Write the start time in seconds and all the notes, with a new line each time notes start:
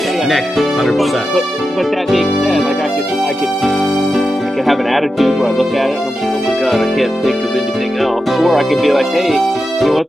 0.04 F#3 C4 D4 A4 F#5
0.11 G5
0.19 F#5
0.33 E5
0.56 D3 F#3 C4 D4 A4 D5
0.83 C5
1.06 F#3 C4 D4 A4 D5
1.58 F#3 C4 D4 A4
1.83 C4 D4 A4
2.08 G2 D3 G3 B3 D4 G4 D5
2.58 G3 B3 D4 G4
2.86 F5
3.10 G3 B3 D4 G4 G5
3.37 G5
3.61 G2 D3 G3 B3 D4 G4
4.13 G3 B3 D4 G4
4.40 G3 B3 D4 G4
4.65 G3 B3 D4 G4
5.17 F3 A3 C4 F4 G4 C5
5.70 A3 C4 F4 G4
5.95 F5
6.19 A3 C4 F4 G4 G5
6.44 F4 G4 E5
6.48 C4
6.71 F3 A3 C4 F4 G4 D5
6.97 C5
7.23 A3 C4 F4 G4 D5
7.74 A3 C4 F4 G4
8.00 C4 F4 G4
8.26 C3 G3 C4 E4 G4 C5
8.34 B4
8.41 C5
8.77 G3 C4 E4 G4
9.06 F5
9.28 G3 C4 E4 G4 G5
9.55 C4 E4 G4 E5
9.80 C3 G3 C4 E4 G4 C5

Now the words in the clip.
vigilant. yeah. Nick, 100%. but but that being said, like I could I could I could have an attitude where I look at it and I'm like, oh my god, I can't think of anything else, or I could be like, hey, you know what?